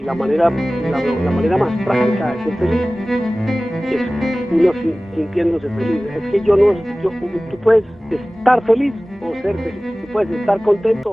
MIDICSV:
0, 0, Header, 1, 2, 480
1, 0, Start_track
1, 0, Key_signature, 0, "major"
1, 0, Tempo, 499584
1, 425, Time_signature, 6, 3, 24, 8
1, 900, Tempo, 478088
1, 2820, Tempo, 504626
1, 4260, Tempo, 524017
1, 6180, Tempo, 497100
1, 10597, End_track
2, 0, Start_track
2, 0, Title_t, "Cello"
2, 0, Program_c, 0, 42
2, 59, Note_on_c, 0, 53, 74
2, 178, Note_off_c, 0, 53, 0
2, 179, Note_on_c, 0, 57, 62
2, 300, Note_off_c, 0, 57, 0
2, 308, Note_on_c, 0, 55, 74
2, 422, Note_on_c, 0, 36, 90
2, 425, Note_off_c, 0, 55, 0
2, 542, Note_off_c, 0, 36, 0
2, 554, Note_on_c, 0, 60, 72
2, 668, Note_on_c, 0, 59, 84
2, 669, Note_off_c, 0, 60, 0
2, 785, Note_off_c, 0, 59, 0
2, 794, Note_on_c, 0, 52, 70
2, 903, Note_off_c, 0, 52, 0
2, 903, Note_on_c, 0, 60, 78
2, 1019, Note_off_c, 0, 60, 0
2, 1019, Note_on_c, 0, 59, 83
2, 1118, Note_on_c, 0, 41, 88
2, 1137, Note_off_c, 0, 59, 0
2, 1246, Note_off_c, 0, 41, 0
2, 1268, Note_on_c, 0, 57, 82
2, 1384, Note_off_c, 0, 57, 0
2, 1402, Note_on_c, 0, 55, 72
2, 1507, Note_on_c, 0, 48, 77
2, 1511, Note_off_c, 0, 55, 0
2, 1621, Note_off_c, 0, 48, 0
2, 1627, Note_on_c, 0, 57, 76
2, 1738, Note_on_c, 0, 55, 73
2, 1741, Note_off_c, 0, 57, 0
2, 1846, Note_on_c, 0, 47, 100
2, 1856, Note_off_c, 0, 55, 0
2, 1970, Note_off_c, 0, 47, 0
2, 1972, Note_on_c, 0, 57, 74
2, 2088, Note_on_c, 0, 55, 81
2, 2096, Note_off_c, 0, 57, 0
2, 2213, Note_off_c, 0, 55, 0
2, 2218, Note_on_c, 0, 47, 69
2, 2323, Note_on_c, 0, 57, 81
2, 2335, Note_off_c, 0, 47, 0
2, 2447, Note_off_c, 0, 57, 0
2, 2463, Note_on_c, 0, 55, 71
2, 2551, Note_on_c, 0, 40, 90
2, 2577, Note_off_c, 0, 55, 0
2, 2682, Note_off_c, 0, 40, 0
2, 2682, Note_on_c, 0, 59, 82
2, 2801, Note_on_c, 0, 57, 72
2, 2812, Note_off_c, 0, 59, 0
2, 2925, Note_on_c, 0, 55, 73
2, 2929, Note_off_c, 0, 57, 0
2, 3037, Note_on_c, 0, 59, 75
2, 3049, Note_off_c, 0, 55, 0
2, 3158, Note_on_c, 0, 57, 70
2, 3167, Note_off_c, 0, 59, 0
2, 3279, Note_on_c, 0, 45, 85
2, 3288, Note_off_c, 0, 57, 0
2, 3409, Note_off_c, 0, 45, 0
2, 3409, Note_on_c, 0, 60, 65
2, 3522, Note_on_c, 0, 59, 67
2, 3536, Note_off_c, 0, 60, 0
2, 3642, Note_on_c, 0, 52, 60
2, 3651, Note_off_c, 0, 59, 0
2, 3753, Note_on_c, 0, 60, 77
2, 3768, Note_off_c, 0, 52, 0
2, 3876, Note_on_c, 0, 59, 74
2, 3883, Note_off_c, 0, 60, 0
2, 3985, Note_on_c, 0, 38, 78
2, 4005, Note_off_c, 0, 59, 0
2, 4119, Note_off_c, 0, 38, 0
2, 4119, Note_on_c, 0, 60, 69
2, 4234, Note_on_c, 0, 59, 65
2, 4250, Note_off_c, 0, 60, 0
2, 4356, Note_on_c, 0, 54, 63
2, 4365, Note_off_c, 0, 59, 0
2, 4473, Note_on_c, 0, 60, 55
2, 4483, Note_off_c, 0, 54, 0
2, 4590, Note_on_c, 0, 59, 62
2, 4602, Note_off_c, 0, 60, 0
2, 4710, Note_on_c, 0, 43, 69
2, 4722, Note_off_c, 0, 59, 0
2, 5435, Note_on_c, 0, 45, 66
2, 5439, Note_off_c, 0, 43, 0
2, 5568, Note_off_c, 0, 45, 0
2, 5572, Note_on_c, 0, 59, 62
2, 5689, Note_on_c, 0, 57, 55
2, 5699, Note_off_c, 0, 59, 0
2, 5818, Note_off_c, 0, 57, 0
2, 5821, Note_on_c, 0, 50, 55
2, 5942, Note_off_c, 0, 50, 0
2, 5946, Note_on_c, 0, 59, 52
2, 6063, Note_off_c, 0, 59, 0
2, 6079, Note_on_c, 0, 57, 62
2, 6178, Note_on_c, 0, 40, 50
2, 6185, Note_off_c, 0, 57, 0
2, 6295, Note_off_c, 0, 40, 0
2, 6305, Note_on_c, 0, 60, 45
2, 6421, Note_off_c, 0, 60, 0
2, 6431, Note_on_c, 0, 52, 47
2, 6543, Note_off_c, 0, 52, 0
2, 6553, Note_on_c, 0, 59, 43
2, 6661, Note_off_c, 0, 59, 0
2, 6663, Note_on_c, 0, 52, 43
2, 6776, Note_off_c, 0, 52, 0
2, 6801, Note_on_c, 0, 59, 44
2, 6905, Note_off_c, 0, 59, 0
2, 6909, Note_on_c, 0, 55, 45
2, 7019, Note_off_c, 0, 55, 0
2, 7022, Note_on_c, 0, 52, 46
2, 7139, Note_off_c, 0, 52, 0
2, 7147, Note_on_c, 0, 48, 40
2, 7254, Note_on_c, 0, 45, 44
2, 7263, Note_off_c, 0, 48, 0
2, 7378, Note_off_c, 0, 45, 0
2, 7384, Note_on_c, 0, 41, 39
2, 7505, Note_off_c, 0, 41, 0
2, 7510, Note_on_c, 0, 40, 39
2, 7630, Note_off_c, 0, 40, 0
2, 7636, Note_on_c, 0, 38, 51
2, 7754, Note_off_c, 0, 38, 0
2, 7775, Note_on_c, 0, 59, 39
2, 7885, Note_off_c, 0, 59, 0
2, 7894, Note_on_c, 0, 53, 48
2, 8004, Note_off_c, 0, 53, 0
2, 8015, Note_on_c, 0, 57, 47
2, 8121, Note_off_c, 0, 57, 0
2, 8144, Note_on_c, 0, 53, 46
2, 8244, Note_off_c, 0, 53, 0
2, 8272, Note_on_c, 0, 57, 42
2, 8367, Note_off_c, 0, 57, 0
2, 8371, Note_on_c, 0, 38, 43
2, 8475, Note_off_c, 0, 38, 0
2, 8495, Note_on_c, 0, 57, 44
2, 8598, Note_off_c, 0, 57, 0
2, 8600, Note_on_c, 0, 53, 44
2, 8710, Note_off_c, 0, 53, 0
2, 8710, Note_on_c, 0, 55, 45
2, 8822, Note_off_c, 0, 55, 0
2, 8849, Note_on_c, 0, 59, 42
2, 8939, Note_on_c, 0, 60, 52
2, 8950, Note_off_c, 0, 59, 0
2, 9054, Note_off_c, 0, 60, 0
2, 9070, Note_on_c, 0, 40, 52
2, 9179, Note_off_c, 0, 40, 0
2, 9193, Note_on_c, 0, 60, 43
2, 9302, Note_off_c, 0, 60, 0
2, 9327, Note_on_c, 0, 55, 47
2, 9427, Note_on_c, 0, 59, 47
2, 9428, Note_off_c, 0, 55, 0
2, 9535, Note_off_c, 0, 59, 0
2, 9544, Note_on_c, 0, 55, 46
2, 9652, Note_off_c, 0, 55, 0
2, 9675, Note_on_c, 0, 59, 44
2, 9769, Note_on_c, 0, 38, 57
2, 9777, Note_off_c, 0, 59, 0
2, 9884, Note_off_c, 0, 38, 0
2, 9909, Note_on_c, 0, 59, 52
2, 10017, Note_off_c, 0, 59, 0
2, 10042, Note_on_c, 0, 53, 46
2, 10145, Note_off_c, 0, 53, 0
2, 10157, Note_on_c, 0, 57, 50
2, 10264, Note_off_c, 0, 57, 0
2, 10289, Note_on_c, 0, 53, 42
2, 10393, Note_off_c, 0, 53, 0
2, 10418, Note_on_c, 0, 57, 55
2, 10517, Note_on_c, 0, 48, 58
2, 10519, Note_off_c, 0, 57, 0
2, 10597, Note_off_c, 0, 48, 0
2, 10597, End_track
0, 0, End_of_file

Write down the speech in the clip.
la manera la, la, manera más práctica de ser feliz es uno sintiéndose feliz. Es que yo no yo tú puedes estar feliz o ser feliz. Tú puedes estar contento